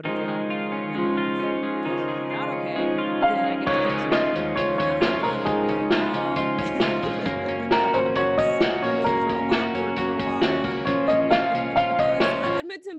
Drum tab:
CC |--------|--------|x-------|--------|
HH |--------|--------|-xxxxxxo|xxxxxxxo|
SD |--------|--------|--o---o-|--o---o-|
BD |--------|--------|o---oo--|oo--oo-o|

CC |--------|--------|--------|
HH |xxxxxxxo|xxxxxxxo|xxxxxxxo|
SD |--o---o-|--o---o-|--o---o-|
BD |o---oo--|oo--oo-o|o---oo--|